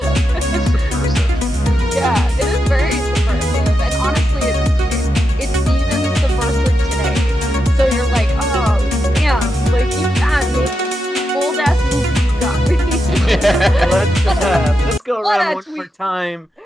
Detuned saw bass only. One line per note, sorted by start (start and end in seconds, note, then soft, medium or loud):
0.04 0.14 C#2 medium
0.29 0.39 C#2 medium
0.41 0.52 C#2 loud
0.54 0.64 C#2 loud
0.79 0.89 C#2 medium
0.91 1.02 C#2 loud
1.04 1.14 C#2 medium
1.29 1.39 C#2 medium
1.41 1.52 G#1 loud
1.54 1.81 C#2 medium
1.79 1.89 F2 medium
1.91 2.02 F2 loud
2.04 2.14 F2 loud
2.29 2.39 C#2 medium
2.41 2.52 C#2 loud
2.54 2.64 C#2 medium
2.79 2.89 C#2 medium
2.91 3.02 C#2 loud
3.04 3.14 C#2 medium
3.29 3.39 D#2 medium
3.41 3.52 D#2 loud
3.54 3.64 D#2 medium
3.79 3.89 C#2 medium
3.91 4.02 C#2 loud
4.04 4.14 C#2 medium
4.29 4.39 C#2 medium
4.41 4.52 C#2 loud
4.54 4.64 C#2 medium
4.79 4.89 C#2 medium
4.91 5.02 C#2 medium
5.04 5.14 C#2 medium
5.29 5.39 C#2 medium
5.41 5.52 G#1 loud
5.54 5.81 C#2 loud
5.79 5.89 F#2 medium
5.91 6.02 F#2 loud
6.04 6.14 F#2 medium
6.29 6.39 C#2 medium
6.41 6.52 C#2 loud
6.54 6.64 C#2 loud
6.79 6.89 C#2 medium
6.91 7.02 C#2 loud
7.04 7.14 C#2 medium
7.29 7.39 C#2 medium
7.41 7.52 C#2 loud
7.54 7.64 C#2 medium
7.79 7.89 C#2 medium
7.91 8.02 C#2 loud
8.04 8.14 C#2 loud
8.29 8.39 C#2 medium
8.41 8.52 C#2 loud
8.54 8.64 C#2 loud
8.79 8.89 C#2 medium
8.91 9.02 C#2 loud
9.04 9.14 C#2 medium
9.29 9.39 C#2 medium
9.41 9.52 G#1 loud
9.54 9.81 C#2 medium
9.79 9.89 F#2 medium
9.91 10.02 F#2 loud
10.04 10.14 F#2 loud
10.29 10.39 C#2 medium
10.41 10.52 C#2 loud
10.54 10.64 C#2 medium
11.79 11.89 C#2 medium
11.91 12.02 C#2 loud
12.04 12.14 C#2 loud
12.29 12.39 C#2 medium
12.41 12.52 C#2 loud
12.54 12.64 C#2 loud
12.79 12.89 C#2 medium
12.91 13.02 C#2 loud
13.04 13.14 C#2 medium
13.29 13.39 C#2 medium
13.41 13.52 G#1 loud
13.54 13.81 C#2 loud
13.79 13.89 F2 medium
13.91 14.02 F2 loud
14.04 14.14 F2 medium
14.29 14.39 C#2 medium
14.41 14.52 C#2 loud
14.54 14.64 C#2 loud
14.79 14.89 C#2 medium
14.91 14.98 C#2 loud